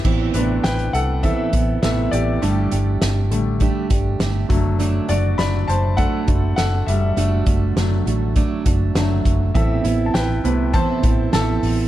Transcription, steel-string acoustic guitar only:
\new Staff \with { instrumentName = "Steel-string acoustic guitar" } { \time 4/4 \key a \dorian \tempo 4 = 101 <a, e b c' e'>8 <b c' e'>4. <a, e b c' e'>8 <b c' e'>8 <e b c' e'>4 | <g a d' g'>8 <a d' g'>4. <g a d' g'>8 <a d' g'>8 <g a d' g'>8 <a d' fis'>8 | <fis a d' fis'>8 <a d' fis'>4. <fis a d' fis'>8 <a d' fis'>8 <fis a d' fis'>4 | <fis a d' fis'>8 <a d' fis'>4 <a d' fis'>8 <fis a d' fis'>8 <a d' fis'>8 <fis a d' fis'>4 |
<a, e b c' e'>8 <b c' e'>4 <b c' e'>8 <a, e b c' e'>8 <b c' e'>8 <e b c' e'>4 | }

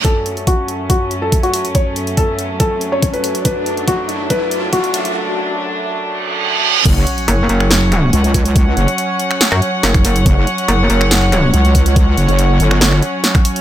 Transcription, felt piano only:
\new Staff \with { instrumentName = "Felt piano" } { \time 4/4 \key fis \minor \tempo 4 = 141 a'8 r8 fis'8 r8 fis'8 r16 a'16 r16 fis'8 r16 | cis''8 r8 a'8 r8 a'8 r16 cis''16 r16 b'8 r16 | b'8 r8 fis'8 r8 b'8 r8 fis'8 r8 | r1 |
r1 | r1 | r1 | r1 | }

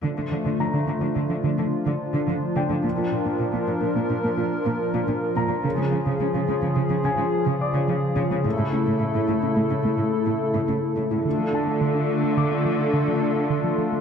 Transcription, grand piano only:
\new Staff \with { instrumentName = "Grand piano" } { \time 5/4 \key d \minor \tempo 4 = 107 r4 bes''2. r8 g''8~ | g''2~ g''8 r2 bes''8~ | bes''2~ bes''8 <gis' gis''>4 <d'' d'''>4.~ | <d'' d'''>4. r2. r8 |
r8 a''4. d'''2. | }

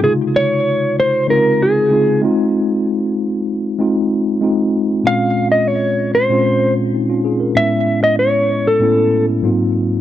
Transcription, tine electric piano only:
\new Staff \with { instrumentName = "Tine electric piano" } { \time 4/4 \key f \phrygian \tempo 4 = 96 << { r1 | r1 | r2. <c' ees'>16 <des' f'>16 <f' aes'>16 bes'16~ | bes'16 r2. r8. | } \\ { <c des aes ees' f'>4. r8 <des aes c' ees' f'>8. r16 <des aes c' ees' f'>8 <aes c' ees' f'>8~ | <aes c' ees' f'>4 r4 <aes c' ees' f'>8. r16 <aes c' ees' f'>8. r16 | <bes, aes c' des' f'>4. r8 <bes, aes c' des' f'>8. r4 r16 | <a, gis ces' cis' e'>4. r8 <a, a ces' cis' e'>8. r16 <aes, ges bes c' ees' f'>8. r16 | } >> }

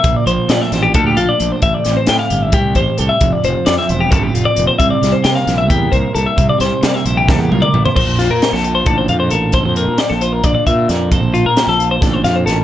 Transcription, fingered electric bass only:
\new Staff \with { instrumentName = "Fingered electric bass" } { \clef bass \time 7/8 \key bes \lydian \tempo 4 = 133 bes,,16 r16 bes,,16 r16 bes,16 r16 a,,8 d,8 bes,,16 r16 bes,,16 r16 | a,,16 r16 a,,16 r16 a,16 r16 g,,8 c,8 a,,16 r16 c,16 r16 | f,,16 r16 f,,16 r16 f,16 r16 e,,8 a,,8 f,,16 r16 f,,16 r16 | c,16 r16 c,16 r16 c16 r16 bes,,8 e,8 c,16 r16 c,16 r16 |
c,16 r16 c,16 r16 c16 r16 bes,,8 e,8 c,16 r16 a,,16 r16 | bes,,16 bes,,8 bes,16 r16 bes,,8. a,,8 f,8 a,,8~ | a,,16 f,8 bes,16 r16 bes,,8. bes,,16 r16 bes,8 f,8~ | f,16 bes,,8 bes,16 r16 bes,,8. a,,8 f,8 a,,8 | }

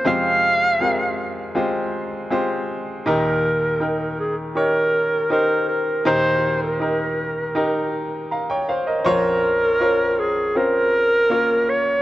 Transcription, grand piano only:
<<
  \new Staff \with { instrumentName = "Grand piano" } { \time 4/4 \key ees \mixolydian \tempo 4 = 80 << { r1 | r1 | r2. <f'' bes''>16 <des'' g''>16 <c'' f''>16 <bes' ees''>16~ | <bes' ees''>16 r2. r8. | } \\ { <aes c' f' g' c''>4 <aes c' f' g' bes'>4 <aes c' f' g' c''>4 <aes c' f' g' c''>4 | <ees' g' bes'>4 <ees' bes' g''>4 <ees' g' des''>4 <ees' g' c''>4 | <ees' g' bes'>4 <ees' g' bes'>4 <ees' g' bes'>4 r4 | <des' f' bes' c'' des''>4 <des' f' bes' c'' des''>4 <c' des' f' bes' c''>4 <bes des' f' bes' des''>4 | } >> }
  \new Staff \with { instrumentName = "Grand piano" } { \clef bass \time 4/4 \key ees \mixolydian <f, c>1 | <ees, bes,>1 | <ees, bes,>1 | <bes,, f,>1 | }
>>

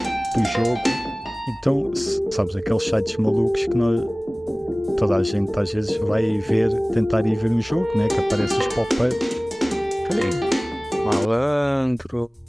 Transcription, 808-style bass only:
\new Staff \with { instrumentName = "808-style bass" } { \clef bass \time 4/4 \key c \dorian \tempo 4 = 149 c,8 c16 c,8 c16 c,16 r8. c,8 r4 | g,,8. g,,4 r8. g,,8 g,,4 | g,,4. r4 g,,8 d,8 g,,8 | g,,8. g,,4.~ g,,16 d,8 f,,8. d16 |
g,,8 g,8. r2 r8. | g,,8. g,,4 r8. g,,8 g,,4 | g,,4. r4 g,,8 d,8 g,,8 | }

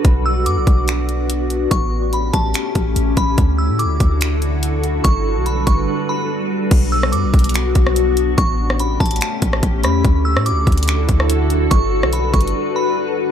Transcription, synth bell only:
\new Staff \with { instrumentName = "Synth bell" } { \time 4/4 \key b \minor \tempo 4 = 144 r8 e'''8 d'''4 r2 | cis'''4 b''8 a''2 b''8 | r8 e'''8 d'''4 r2 | cis'''4 b''8 cis'''4 b''8 r4 |
r8 e'''8 d'''4 r2 | cis'''4 b''8 a''2 b''8 | r8 e'''8 d'''4 r2 | cis'''4 b''8 cis'''4 b''8 r4 | }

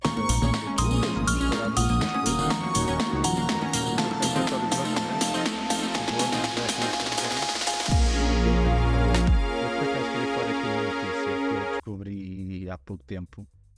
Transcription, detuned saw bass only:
\new Staff \with { instrumentName = "Detuned saw bass" } { \clef bass \time 4/4 \key bes \minor \tempo 4 = 122 r8 bes,,16 bes,,16 r8 bes,,16 bes,,16 r16 aes,,16 bes,,16 bes,,16 r8 bes,,16 bes,,16 | r8 ees,,16 ees,,16 r8 ees,,16 ees,,16 r16 des,16 ees,,16 ees,,16 r8 ees,,16 ees,,16 | r8 f,,16 f,,16 r8 f,,16 f,,16 r16 ees,,16 f,,16 f,,16 r8 f,,16 f,,16 | r8 aes,,16 aes,,16 r8 aes,,16 aes,,16 r16 aes,,16 aes,16 aes,,16 r8 ees,16 aes,,16 |
bes,,2. r4 | r1 | }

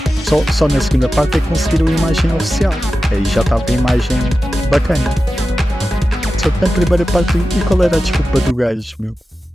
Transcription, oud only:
\new Staff \with { instrumentName = "Oud" } { \time 4/4 \key gis \minor \tempo 4 = 141 dis'16 r2 dis'8 r16 cis'8 r16 dis'16 | r16 cis'8 r8 dis'16 r16 cis'8 r4. r16 | cis'16 r2 cis'8 r16 b8 r16 cis'16 | r16 b8 r8 cis'16 r16 gis8 r4. r16 |
dis'16 r2 dis'8 r16 cis'8 r16 dis'16 | }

